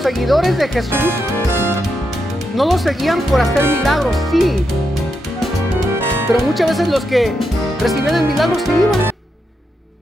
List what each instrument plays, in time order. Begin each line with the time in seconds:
Already playing: upright bass F2
0.04 ride
0.14 upright bass C#2, hollow-body jazz guitar D#3 G3 C#4 F4, trombone section F3 C#4 D#4 G4, ride
0.43 upright bass C2, hollow-body jazz guitar D#3 G3 C#4 F4, hi-hat pedal, ride
0.60 ride
0.70 upright bass A#1, hollow-body jazz guitar A#2 G#3 C4 D4, ride
0.90 trombone section D3 F3 G#3, trumpet section F4 C5 D5 G#5
0.99 upright bass A#2, hollow-body jazz guitar A#2 G#3 C4 D4, hi-hat pedal, ride
1.17 trumpet section D#4 G#4 C5 G5, trombone section G4, ride
1.27 upright bass G#2, hollow-body jazz guitar A#2 G#3 C4 D4, trombone section D3 F3 G#3 C4 D4 A#4, trumpet section F4 C5 D5 G#5, ride
1.44 trombone section G#3 D4 F4, trumpet section D4 G#4 C5 F5, kick, crash
1.55 upright bass G2, hollow-body jazz guitar A#2 G#3 C4 D4, hi-hat pedal
1.73 trombone section G#3 D4 F4, trumpet section D4 G#4 C5 F5, ride
1.84 upright bass F2, hollow-body jazz guitar A#2 G#3 C4 D4, trombone section F3 G#3 D4, trumpet section C4 F4 G#4 D5, ride
2.01 muted upright bass stroke, kick
2.12 upright bass F#2, hollow-body jazz guitar A#2 G#3 C4 D4, hi-hat pedal, ride
2.30 trombone section G#3 C4 D4 A#4, ride
2.41 upright bass G2, hollow-body jazz guitar A#2 G#3 C4 D4, ride
2.70 upright bass F2, hollow-body jazz guitar A#2 G#3 C4 D4, hi-hat pedal, ride
2.87 ride
2.99 upright bass D#2, hollow-body jazz guitar D#3 G3 C#4 F4, trombone section G3 A#3 C#4, trumpet section F4, ride
3.03 trumpet section A#3 G4 C#5
3.09 snare
3.15 muted upright bass stroke, snare
3.26 upright bass C#2, hollow-body jazz guitar D#3 G3 C#4 F4, trombone section A#3 C#4 F4, hi-hat pedal, ride
3.30 trumpet section C#4 G4 A#4 F5
3.43 trombone section F3 C#4 D#4 G4, ride
3.55 upright bass C2, hollow-body jazz guitar D#3 G3 C#4 F4, trombone section A#3 C#4 G4, trumpet section F4 A#4 C#5 G5, ride
3.72 muted upright bass stroke
3.83 upright bass A#1, hollow-body jazz guitar D#3 G3 C#4 F4, trombone section A#3 C#4 F4, trumpet section C#4 G4 A#4 F5, hi-hat pedal, ride
4.01 trombone section G3 A#3 D#4, trumpet section C#4 G4 A#4 D#5, ride
4.11 upright bass D#2, hollow-body jazz guitar D#3 G3 C#4 F4, ride
4.39 upright bass C2, hollow-body jazz guitar D#3 G3 C#4 F4, hi-hat pedal, ride
4.57 kick, ride
4.68 upright bass C#2, hollow-body jazz guitar D#3 G3 C#4 F4, trombone section F3 C#4 D#4 G4, ride
4.96 upright bass D#2, hollow-body jazz guitar D#3 G3 C#4 F4, hi-hat pedal, ride
5.13 muted upright bass stroke, ride
5.24 upright bass E2, hollow-body jazz guitar E3 A#3 C#4 G4, ride
5.35 trumpet section F#5
5.41 trombone section A#3 C#4 G4, trumpet section E4 A#4 C#5 G5, muted upright bass stroke, snare, ride
5.52 upright bass F#2, hollow-body jazz guitar E3 A#3 C#4 G4, hi-hat pedal
5.71 trombone section E3 A#3 C#4 F#4 G4, trumpet section D#4 A4 C5 F#5, kick, ride
5.82 upright bass G2, hollow-body jazz guitar E3 A#3 C#4 G4, trombone section A#3 C#4 G4, trumpet section E4 A#4 C#5 G5, ride
5.99 trombone section C#3 G3 A#3, trumpet section G4 C#5 E5 A#5, muted upright bass stroke
6.10 upright bass A2, hollow-body jazz guitar E3 A#3 C#4 G4, hi-hat pedal, ride
6.27 trombone section A#3 C#4 G4, trumpet section E4 A#4 C#5 G5, ride
6.38 hollow-body jazz guitar A#2 G#3 C4 D4, upright bass A#2, trombone section D3 F3 G#3, trumpet section F4 C5 D5 G#5, ride
6.66 upright bass G2, hollow-body jazz guitar A#2 G#3 C4 D4, hi-hat pedal, ride
6.85 ride
6.95 upright bass G#2, hollow-body jazz guitar A#2 G#3 C4 D4, ride
7.23 upright bass F2, hollow-body jazz guitar A#2 G#3 C4 D4, trombone section D3 A#3 C4 G#4, hi-hat pedal
7.40 snare
7.51 upright bass D#2, hollow-body jazz guitar C3 G3 A#3 D#4, trombone section G3 A#3 D#4, trumpet section C4 G4 A#4 D#5, kick, crash
7.79 upright bass D2, hollow-body jazz guitar C3 G3 A#3 D#4, trombone section D#3 A#3 C4 D#4 G4, trumpet section D#4 A#4 C5 G5, hi-hat pedal, ride
7.97 ride
8.07 upright bass C2, trombone section A#2 D#3 G#3, hollow-body jazz guitar C3 G3 A#3 D#4, trumpet section D#4 A#4 C5 G#5, ride
8.35 upright bass A#1, hollow-body jazz guitar C3 G3 A#3 D#4, trombone section A#3 D#4 G4, trumpet section D#4 A#4 C5 G5, hi-hat pedal, ride
8.53 trumpet section D4 G4 A#4 F5, trombone section F4, muted upright bass stroke, ride
8.64 upright bass A1, trombone section F3 A3 C4 D#4 F4 G4, hollow-body jazz guitar F3 A3 D#4 G4, trumpet section D#4 A4 C5 F5, ride
8.92 upright bass G#1, trombone section C3 D#3 A3, hollow-body jazz guitar F3 A3 D#4 G4, snare, hi-hat pedal, ride
8.96 trumpet section G4 C5 D#5 A5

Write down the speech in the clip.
seguidores de Jesús no lo seguían por hacer milagros, sí. Pero muchas veces los que recibían el milagro se iban.